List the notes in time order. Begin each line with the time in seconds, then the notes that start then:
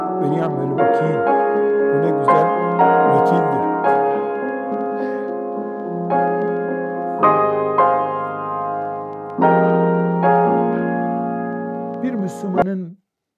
Already playing: E2 E3 F#3 D4 E4 E5 F#5 D6 E6
0.07 F#3
0.31 D4
0.56 E4
0.78 C#2 F4 A#4 C#5 F5
1.05 G#3
1.27 C#4 G#4 C#5 F5 G#5
1.54 G#3
1.80 C#4
2.04 D#4
2.28 G#3 C5 F5 G#5 C6
2.55 F3
2.79 C#4 A#4 D#5 F#5 A#5
3.06 G#3
3.32 C#4
3.59 D#4
3.84 C#2 G#4 C#5 F5 G#5
4.15 G#3
4.42 C4
4.71 G#3
5.00 C4
5.28 F4
5.56 G#3
5.85 F3
6.10 C4 G#4 C#5 F5 G#5
6.41 G#3
6.68 C4
6.96 F4
7.19 G#2 D#3 G#3 C4
7.23 G4 D#5 G#5 C6 D#6
7.78 C5 F5 G#5 C6
9.38 F2 F3 G#3 C4
9.42 G4 A#4 D#5 G5 A#5
10.23 G#4 C#5 F5 G#5
10.45 A#2 F3 G#3 C#4
10.49 F4
12.54 A#2 F3 G#3 C#4 F5
12.59 F4 A#4 C#5